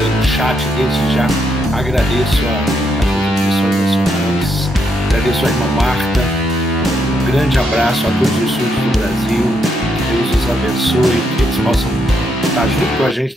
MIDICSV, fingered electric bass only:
0, 0, Header, 1, 2, 480
1, 0, Start_track
1, 0, Tempo, 696864
1, 1369, Time_signature, 4, 2, 24, 8
1, 9031, End_track
2, 0, Start_track
2, 0, Title_t, "Fingered electric bass"
2, 0, Program_c, 0, 33
2, 0, Note_on_c, 0, 33, 87
2, 143, Note_off_c, 0, 33, 0
2, 166, Note_on_c, 0, 38, 89
2, 859, Note_off_c, 0, 38, 0
2, 886, Note_on_c, 0, 36, 90
2, 1111, Note_off_c, 0, 36, 0
2, 1124, Note_on_c, 0, 26, 81
2, 1349, Note_off_c, 0, 26, 0
2, 1368, Note_on_c, 0, 31, 93
2, 1591, Note_off_c, 0, 31, 0
2, 1606, Note_on_c, 0, 38, 92
2, 2058, Note_off_c, 0, 38, 0
2, 2082, Note_on_c, 0, 43, 92
2, 2775, Note_off_c, 0, 43, 0
2, 2797, Note_on_c, 0, 41, 98
2, 3023, Note_off_c, 0, 41, 0
2, 3040, Note_on_c, 0, 31, 75
2, 3265, Note_off_c, 0, 31, 0
2, 3280, Note_on_c, 0, 31, 93
2, 3504, Note_off_c, 0, 31, 0
2, 3514, Note_on_c, 0, 38, 87
2, 3970, Note_off_c, 0, 38, 0
2, 4000, Note_on_c, 0, 43, 86
2, 4224, Note_off_c, 0, 43, 0
2, 4238, Note_on_c, 0, 40, 83
2, 4692, Note_off_c, 0, 40, 0
2, 4714, Note_on_c, 0, 36, 88
2, 5170, Note_off_c, 0, 36, 0
2, 5197, Note_on_c, 0, 38, 84
2, 5409, Note_off_c, 0, 38, 0
2, 5554, Note_on_c, 0, 42, 91
2, 5767, Note_off_c, 0, 42, 0
2, 6041, Note_on_c, 0, 48, 91
2, 6146, Note_off_c, 0, 48, 0
2, 6280, Note_on_c, 0, 36, 80
2, 6491, Note_off_c, 0, 36, 0
2, 6766, Note_on_c, 0, 33, 83
2, 6870, Note_off_c, 0, 33, 0
2, 6888, Note_on_c, 0, 36, 90
2, 6991, Note_off_c, 0, 36, 0
2, 7120, Note_on_c, 0, 36, 93
2, 7332, Note_off_c, 0, 36, 0
2, 7483, Note_on_c, 0, 40, 78
2, 7694, Note_off_c, 0, 40, 0
2, 7978, Note_on_c, 0, 45, 93
2, 8078, Note_off_c, 0, 45, 0
2, 8212, Note_on_c, 0, 33, 88
2, 8420, Note_off_c, 0, 33, 0
2, 8696, Note_on_c, 0, 37, 87
2, 8798, Note_off_c, 0, 37, 0
2, 8812, Note_on_c, 0, 38, 92
2, 8916, Note_off_c, 0, 38, 0
2, 9031, End_track
0, 0, End_of_file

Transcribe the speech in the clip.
aí no chat. Desde já agradeço a, a Junta de Missões Nacionais, agradeço a irmã Marta, um, grande abraço a todos os surdos do Brasil, que Deus os abençoe, que eles possam está junto com a gente